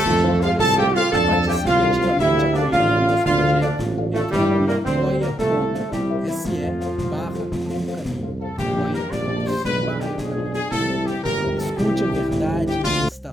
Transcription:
Already playing: trombone section A3, trumpet section A4, woodwind section A4
0.06 tuba F2, euphonium F4, concert bass drum, snare, crash
0.23 french horn section A4 C5 F5
0.41 trombone section F4, french horn section A4 C5 F5, trumpet section F5, woodwind section F5, snare
0.59 tuba C2, trombone section A4, trumpet section A5, woodwind section A5, concert bass drum, snare
0.78 trombone section G4, french horn section A4 C5 F5, trumpet section G5, woodwind section G5
0.95 trombone section F4, french horn section A4 C5 F5, trumpet section F5, woodwind section F5, snare
1.12 tuba F2, euphonium D4, trombone section A4, trumpet section A5, woodwind section A5, concert bass drum, snare
1.32 french horn section A4 C5 F5
1.48 trombone section G4, french horn section A4 C5 F5, trumpet section G5, woodwind section G5, snare
1.66 tuba C2, euphonium C4, trombone section F4, trumpet section F5, woodwind section F5, concert bass drum, snare
1.84 euphonium D4, french horn section A4 C5 F5
2.01 euphonium C4, french horn section A4 C5 F5, snare
2.19 tuba D2, trombone section E4, euphonium G4, trumpet section E5, woodwind section E5, concert bass drum, snare
2.38 french horn section A4 D5 F5
2.54 trombone section D4, french horn section A4 D5 F5, trumpet section D5, woodwind section D5, snare
2.72 tuba A1, trombone section F4, euphonium F4, trumpet section F5, woodwind section F5, concert bass drum, snare
2.90 euphonium D4, french horn section A4 D5 F5
3.07 euphonium C4, french horn section A4 D5 F5, snare
3.26 tuba D2, euphonium D4, trombone section F4, trumpet section F5, woodwind section F5, concert bass drum, snare
3.43 french horn section A4 D5 F5
3.61 trombone section D4, french horn section A4 D5 F5, trumpet section D5, woodwind section D5, snare
3.79 tuba A1, euphonium F4, concert bass drum, snare
3.97 french horn section A4 D5 F5
4.14 trombone section A3, trumpet section A4, woodwind section A4, french horn section A4 D5 F5, snare
4.31 tuba G2, trombone section G3, euphonium E4, trumpet section G4, woodwind section G4, concert bass drum, snare, crash
4.51 french horn section A#4 D5
4.68 trombone section A#3, french horn section A#4 D5, woodwind section A#4, trumpet section A#4, snare
4.84 tuba D2, trombone section C4, euphonium D4, woodwind section C5, trumpet section C5, concert bass drum, snare
5.03 french horn section A#4 D5
5.20 trombone section A#3, french horn section A#4 D5, trumpet section A#4, woodwind section A#4, snare
5.38 tuba C2, trombone section A3, euphonium F4, woodwind section A4, trumpet section A4, concert bass drum, snare
5.56 euphonium E4, french horn section A4 C5 F5
5.74 euphonium D4, french horn section A4 C5 F5, snare
5.91 tuba C2, trombone section G3, euphonium E4, trumpet section G4, woodwind section G4, concert bass drum, snare
6.11 french horn section A#4 C5 E5
6.27 trombone section E3, trumpet section E4, woodwind section E4, french horn section A#4 C5 E5, snare
6.45 tuba F2, trombone section F3, euphonium F4, trumpet section F4, woodwind section F4, concert bass drum, snare
6.63 french horn section A4 C5 F5
6.81 french horn section A4 C5 F5, snare
6.98 tuba C2, concert bass drum, snare
7.16 french horn section A4 C5 F5
7.34 french horn section A4 C5 F5, snare
7.52 tuba F2, concert bass drum, snare
7.70 french horn section A4 C5 F5
7.88 french horn section A4 C5 F5
8.05 tuba C2, concert bass drum, snare
8.23 french horn section A4 C5 F5
8.40 trumpet section A4, french horn section A4 C5 F5, woodwind section A4
8.58 tuba A#1, trombone section G3 A#3, trumpet section G4, woodwind section G4, concert bass drum, snare, crash
8.76 french horn section D4 G4
8.94 french horn section D4 G4, trumpet section A#4, woodwind section A#4, snare
9.12 tuba A#1, euphonium G4, trumpet section D5, woodwind section D5, concert bass drum, snare
9.29 french horn section D4 G4
9.47 french horn section D4 G4, trumpet section C5, woodwind section C5, snare
9.64 tuba B1, trombone section F3 G#3, euphonium D4, trumpet section B4, woodwind section B4, concert bass drum, snare
9.82 french horn section D4 F4 G#4
10.00 french horn section D4 F4 G#4, trumpet section G4, woodwind section G4, snare
10.18 tuba B1, woodwind section G#4, trumpet section G#4, concert bass drum, snare
10.36 french horn section D4 F4 G#4
10.53 french horn section D4 F4 G#4, trumpet section G#4, woodwind section G#4, snare
10.71 tuba C2, trombone section E3 G3, euphonium E4, trumpet section A4, woodwind section A4, concert bass drum, snare
10.89 french horn section C4 E4 G4
11.06 french horn section C4 E4 G4, trumpet section G4, woodwind section G4, snare
11.24 tuba G1, euphonium G4, trumpet section A#4, woodwind section A#4, concert bass drum, snare
11.42 french horn section C4 E4 G4
11.59 french horn section C4 E4 G4, trumpet section A4, woodwind section A4, snare
11.77 tuba C2, euphonium E4, trumpet section G4, woodwind section G4, concert bass drum, snare
11.95 french horn section C4 E4 G4
12.13 french horn section C4 E4 G4, snare
12.31 tuba G1, concert bass drum, snare
12.49 french horn section C4 E4 G4
12.67 french horn section C4 E4 G4, trumpet section G4, woodwind section G4, snare
12.83 tuba D2, trombone section F3 A3, euphonium D4, trumpet section F4, woodwind section F4, concert bass drum, snare, crash
13.03 french horn section A3 D4

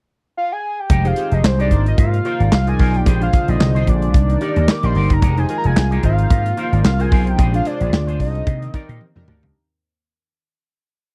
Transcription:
0.37 analog synth lead F5
0.52 analog synth lead G#5
0.80 analog synth lead G5
0.89 slap bass F1, analog synth pad D#3 G#3 G5, clean electric guitar G#3 D#4 G4, kick, closed hi-hat
1.04 analog polysynth D#4 G4 G#4 C5, analog synth lead F5, muted clean electric guitar stroke, closed hi-hat
1.16 analog polysynth D#4 G4 G#4 C5, muted clean electric guitar stroke, closed hi-hat
1.31 slap bass F1, clean electric guitar G#3 D#4 G#4, analog synth lead D#5, closed hi-hat
1.44 slap bass C2, analog synth lead C5, muted clean electric guitar stroke, snare, clap
1.59 clean electric guitar G#3 D#4 G4, analog synth lead D5, closed hi-hat
1.71 slap bass G#1, analog synth pad C3 A#3 F4, analog polysynth D#4 F4 A#4 C5, muted clean electric guitar stroke, kick, closed hi-hat
1.86 analog synth lead D#5, muted clean electric guitar stroke, closed hi-hat
1.98 slap bass G#2, analog synth lead F5, muted clean electric guitar stroke, kick, closed hi-hat
2.13 muted clean electric guitar stroke, closed hi-hat
2.25 analog polysynth D#4 F4 A#4 C5, clean electric guitar F4 A#4 C5, closed hi-hat
2.40 slap bass G#1, clean electric guitar F4 A#4 D5, closed hi-hat
2.52 slap bass C2, analog synth lead F5, snare, clap
2.67 analog polysynth D#4 F4 A#4 D5, analog synth lead G#5, muted clean electric guitar stroke, closed hi-hat
2.79 slap bass B1, clean electric guitar F4 A#4 C5, kick, open hi-hat
2.94 analog synth lead G5, muted clean electric guitar stroke, closed hi-hat
3.06 slap bass A#1, analog synth pad C3 D3 G#3, clean electric guitar D4 G#4 C5, kick, closed hi-hat
3.21 analog polysynth D4 F4 G#4 C5, analog synth lead F5, muted clean electric guitar stroke, closed hi-hat
3.33 analog polysynth D3 F4 G#4 C5, muted clean electric guitar stroke, kick, closed hi-hat
3.48 slap bass A#1, clean electric guitar D4 G#4 D5, analog synth lead D#5, closed hi-hat
3.60 slap bass C2, muted clean electric guitar stroke, snare, clap
3.75 clean electric guitar D4 G#4 C5, closed hi-hat
3.87 slap bass A#1, analog synth lead D5, muted clean electric guitar stroke, kick, closed hi-hat
4.02 muted clean electric guitar stroke, closed hi-hat
4.14 slap bass C2, analog synth pad D#3 A#3 D#4, muted clean electric guitar stroke, kick, closed hi-hat
4.30 muted clean electric guitar stroke, closed hi-hat
4.41 analog polysynth D#4 G4 A#4 D5, clean electric guitar D#4 A#4 D5, closed hi-hat
4.56 slap bass D#2, clean electric guitar D#4 A#4 D#5, closed hi-hat
4.68 analog synth lead D6, snare, clap
4.83 slap bass A#1, analog polysynth D#4 G4 A#4 D5, analog synth lead C6, muted clean electric guitar stroke, closed hi-hat
4.95 slap bass G1, clean electric guitar D#4 A#4 D5, open hi-hat
5.10 slap bass F#1, analog synth lead A#5, muted clean electric guitar stroke, kick, closed hi-hat
5.22 slap bass F1, analog synth pad D#3 G#3 G#4, clean electric guitar G#3 D#4 G4, kick, closed hi-hat
5.37 analog polysynth D#4 G4 G#4 C5, analog synth lead G#5, muted clean electric guitar stroke, closed hi-hat
5.49 analog polysynth D#4 F4 G#4 A#4, muted clean electric guitar stroke, closed hi-hat
5.58 analog synth lead A#5
5.64 slap bass F1, clean electric guitar G#3 D#4 G#4, analog synth lead G#5, closed hi-hat
5.76 slap bass C2, muted clean electric guitar stroke, snare, clap
5.91 clean electric guitar G#3 D#4 G4, closed hi-hat
6.03 slap bass G#1, analog synth pad C3 A#3 F4, analog polysynth D#4 F4 A#4 C5, analog synth lead F5, muted clean electric guitar stroke, kick, closed hi-hat
6.18 muted clean electric guitar stroke, closed hi-hat
6.30 slap bass G#2, muted clean electric guitar stroke, kick, closed hi-hat
6.45 muted clean electric guitar stroke, closed hi-hat
6.57 analog polysynth D#4 F4 A#4 C5, clean electric guitar F4 A#4 C5, closed hi-hat
6.72 slap bass G#1, clean electric guitar F4 A#4 D5, closed hi-hat
6.84 slap bass C2, analog synth lead F5, muted clean electric guitar stroke, snare, clap
6.99 analog polysynth D#4 F4 A#4 C5, clean electric guitar F4 A#4 C5, analog synth lead G#5, closed hi-hat
7.11 slap bass B1, clean electric guitar F4 A#4 C5, kick, open hi-hat
7.26 analog synth lead G5, muted clean electric guitar stroke, closed hi-hat
7.38 slap bass A#1, analog synth pad G#3 D4, clean electric guitar D4 G#4 C5, kick, closed hi-hat
7.53 analog polysynth D4 F4 G#4 C5, analog synth lead F5, muted clean electric guitar stroke, closed hi-hat
7.65 analog polysynth D4 F4 G#4 C5, analog synth lead D5, muted clean electric guitar stroke, closed hi-hat
7.80 slap bass A#1, clean electric guitar D4 G#4 D5, closed hi-hat
7.92 slap bass D2, muted clean electric guitar stroke, snare, clap
8.07 clean electric guitar D4 G#4 C5, closed hi-hat
8.20 slap bass C2, analog synth lead D#5, muted clean electric guitar stroke, kick, open hi-hat
8.35 muted clean electric guitar stroke, closed hi-hat
8.47 slap bass C3, analog synth pad D#3 A#3 C4, muted clean electric guitar stroke, kick, closed hi-hat
8.62 muted clean electric guitar stroke, closed hi-hat
8.73 analog polysynth C4 D#4 G4 A#4, clean electric guitar D#4 A#4 D5, kick, closed hi-hat
8.89 slap bass A#2, clean electric guitar D#4 A#4 D#5, closed hi-hat
9.01 high tom
9.15 slap bass F2, analog polysynth D4 D#4 G4 A#4, muted clean electric guitar stroke, mid tom
9.27 slap bass D2, clean electric guitar D#4 A#4 D5, mid tom
9.43 slap bass C#2, muted clean electric guitar stroke, floor tom

